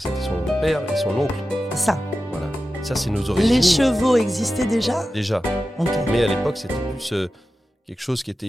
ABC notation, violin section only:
X:1
M:4/4
L:1/8
Q:1/4=144
K:Cm
V:1 name="Violin section"
G2 G2 G G2 D- | D6- D z | E2 G E2 E2 D | z2 [=B,DG] z [B,DG] [B,DG] [B,DG] z |
E z6 z |]